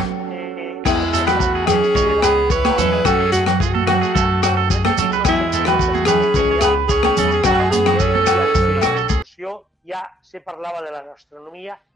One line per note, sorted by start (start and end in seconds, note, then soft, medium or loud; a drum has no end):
0.00 0.84 C#4 medium
0.00 0.84 F#4 medium
0.00 0.84 A4 medium
0.85 1.81 E2 medium
0.85 1.02 F#3 medium
0.85 1.34 G#3 medium
0.85 1.03 B3 medium
0.85 1.31 E4 medium
0.85 1.03 E4 medium
0.85 1.11 G#4 medium
0.85 1.04 G#4 medium
0.85 kick medium
0.85 cross-stick medium
0.85 crash medium
0.85 low agogo medium
0.85 shekere medium
1.12 1.31 B3 soft
1.12 1.30 E4 soft
1.12 1.29 G#4 soft
1.12 1.26 A4 medium
1.12 closed hi-hat medium
1.12 shekere medium
1.27 1.66 F#4 medium
1.27 1.53 B4 medium
1.27 cross-stick medium
1.27 low conga medium
1.27 low agogo medium
1.27 shekere soft
1.32 1.70 A3 medium
1.40 kick medium
1.40 shekere medium
1.55 1.67 G#4 medium
1.67 1.86 B3 soft
1.67 1.85 E4 soft
1.67 1.84 G#4 medium
1.67 2.18 G#4 medium
1.67 cross-stick medium
1.67 closed hi-hat soft
1.67 low conga medium
1.67 low agogo medium
1.67 shekere medium
1.71 2.21 C#4 medium
1.84 shekere soft
1.94 2.67 C#2 loud
1.94 2.12 E3 medium
1.94 2.12 G#3 medium
1.94 2.13 C#4 medium
1.94 2.12 G#4 medium
1.94 2.08 C#5 medium
1.94 kick medium
1.94 shekere medium
2.10 2.22 C#5 medium
2.22 2.41 G#3 soft
2.22 2.56 B3 medium
2.22 2.41 C#4 soft
2.22 2.40 G#4 soft
2.22 2.52 G#4 medium
2.22 2.49 B4 medium
2.22 cross-stick medium
2.22 closed hi-hat medium
2.22 low agogo medium
2.22 shekere medium
2.50 3.07 E4 medium
2.50 3.07 B4 medium
2.50 2.64 C#5 medium
2.50 kick medium
2.50 shekere medium
2.65 2.77 C#5 medium
2.65 cross-stick medium
2.65 high conga medium
2.65 low agogo medium
2.78 3.02 E2 medium
2.78 2.96 G#3 soft
2.78 2.95 C#4 medium
2.78 2.95 G#4 medium
2.78 2.92 A4 medium
2.78 closed hi-hat soft
2.78 low conga medium
2.78 shekere medium
2.92 3.04 G#4 medium
3.05 4.01 F#2 loud
3.05 3.22 A3 medium
3.05 3.33 C#4 medium
3.05 3.23 C#4 medium
3.05 3.19 F#4 medium
3.05 3.23 F#4 medium
3.05 3.31 A4 loud
3.05 kick medium
3.05 cross-stick medium
3.05 low agogo medium
3.05 shekere medium
3.20 3.46 G#4 medium
3.32 3.47 A3 medium
3.32 3.44 F#4 medium
3.32 3.50 F#4 medium
3.32 closed hi-hat soft
3.32 shekere medium
3.36 3.52 C#4 soft
3.46 3.59 F#4 medium
3.46 cross-stick medium
3.46 low conga medium
3.46 low agogo medium
3.46 shekere soft
3.60 4.95 A3 medium
3.60 4.95 F#4 medium
3.60 3.74 G#4 medium
3.60 kick medium
3.60 shekere medium
3.75 3.86 A4 medium
3.75 high conga medium
3.87 4.06 C#4 soft
3.87 4.01 F#4 medium
3.87 4.05 F#4 medium
3.87 cross-stick medium
3.87 closed hi-hat soft
3.87 low conga medium
3.87 low agogo medium
4.01 4.14 G#4 medium
4.01 shekere soft
4.15 4.87 F#2 loud
4.15 4.41 A4 medium
4.15 kick medium
4.15 shekere medium
4.42 4.61 C#4 medium
4.42 4.60 F#4 medium
4.42 4.57 F#4 medium
4.42 cross-stick medium
4.42 closed hi-hat soft
4.42 low agogo medium
4.42 shekere medium
4.57 4.70 A4 medium
4.70 4.84 G#4 medium
4.70 kick medium
4.70 shekere medium
4.85 4.98 A4 medium
4.85 cross-stick medium
4.85 high conga medium
4.85 low agogo medium
4.97 5.22 C#2 medium
4.97 5.15 F#4 soft
4.97 5.12 A4 medium
4.97 closed hi-hat soft
4.97 low conga medium
4.97 shekere medium
5.01 5.17 C#4 soft
5.12 5.25 B4 medium
5.12 shekere soft
5.25 6.21 E2 loud
5.25 5.43 F#3 medium
5.25 5.44 B3 medium
5.25 5.69 E4 medium
5.25 5.52 G#4 medium
5.25 kick medium
5.25 cross-stick medium
5.25 low agogo medium
5.25 shekere medium
5.29 5.70 G#3 medium
5.29 5.44 E4 medium
5.29 5.44 G#4 medium
5.52 5.71 G#4 soft
5.52 5.66 A4 medium
5.52 closed hi-hat soft
5.52 shekere medium
5.57 5.73 B3 soft
5.57 5.72 E4 soft
5.65 6.06 A3 medium
5.65 6.05 F#4 medium
5.65 5.93 B4 medium
5.65 cross-stick medium
5.65 low conga medium
5.65 low agogo medium
5.65 shekere soft
5.79 kick medium
5.79 shekere medium
5.95 6.07 G#4 medium
5.95 high conga medium
6.05 6.58 C#4 medium
6.05 6.58 G#4 medium
6.05 6.25 G#4 medium
6.05 6.34 B4 medium
6.05 cross-stick medium
6.05 closed hi-hat soft
6.05 low conga medium
6.05 low agogo medium
6.05 shekere medium
6.11 6.27 B3 soft
6.11 6.26 E4 soft
6.22 shekere soft
6.34 7.07 C#2 loud
6.34 6.53 E3 medium
6.34 6.54 G#3 medium
6.34 6.50 C#5 medium
6.34 kick medium
6.34 shekere medium
6.39 6.55 C#4 medium
6.39 6.54 G#4 medium
6.51 6.63 C#5 medium
6.61 6.76 B3 medium
6.61 6.74 G#4 medium
6.61 6.81 G#4 soft
6.61 6.90 B4 medium
6.61 cross-stick medium
6.61 closed hi-hat soft
6.61 low agogo medium
6.61 shekere medium
6.67 6.82 G#3 soft
6.67 6.82 C#4 soft
6.88 7.45 C#4 medium
6.88 7.45 G#4 medium
6.88 7.04 C#5 medium
6.88 kick medium
6.88 shekere medium
7.03 7.17 C#5 medium
7.03 cross-stick medium
7.03 high conga medium
7.03 low agogo medium
7.17 7.41 E2 medium
7.17 7.36 G#3 soft
7.17 7.36 C#4 soft
7.17 7.35 G#4 soft
7.17 7.32 A4 medium
7.17 closed hi-hat medium
7.17 low conga medium
7.17 shekere medium
7.31 7.46 G#4 medium
7.31 shekere soft
7.43 8.41 F#2 medium
7.43 7.70 A3 medium
7.43 7.63 A3 medium
7.43 7.63 C#4 medium
7.43 7.70 F#4 medium
7.43 7.59 F#4 medium
7.43 kick medium
7.43 cross-stick medium
7.43 low agogo medium
7.43 shekere medium
7.48 7.64 F#4 medium
7.60 7.86 G#4 medium
7.71 7.99 B3 medium
7.71 7.90 F#4 soft
7.71 8.00 G#4 medium
7.71 closed hi-hat medium
7.71 high conga medium
7.71 shekere medium
7.76 7.91 C#4 soft
7.86 8.00 F#4 medium
7.86 cross-stick medium
7.86 low conga medium
7.86 low agogo medium
7.98 9.22 C#4 medium
7.98 8.14 G#4 medium
7.98 9.22 A4 medium
7.98 kick medium
7.98 shekere medium
8.15 8.27 A4 medium
8.15 high conga medium
8.26 8.41 F#4 medium
8.26 8.45 F#4 medium
8.26 cross-stick medium
8.26 closed hi-hat soft
8.26 low agogo medium
8.26 shekere medium
8.31 8.46 C#4 soft
8.42 8.54 G#4 medium
8.55 8.79 F#2 loud
8.55 muted clean electric guitar stroke medium
8.55 kick medium
8.55 shekere medium
8.81 9.09 B1 medium
8.81 8.96 F#4 medium
8.81 9.00 F#4 medium
8.81 cross-stick medium
8.81 closed hi-hat soft
8.81 low agogo medium
8.81 shekere medium
8.87 9.02 C#4 soft
8.97 9.09 A4 medium
8.97 shekere soft
9.09 9.22 C#2 medium
9.09 9.22 G#4 medium
9.09 kick medium
9.09 shekere medium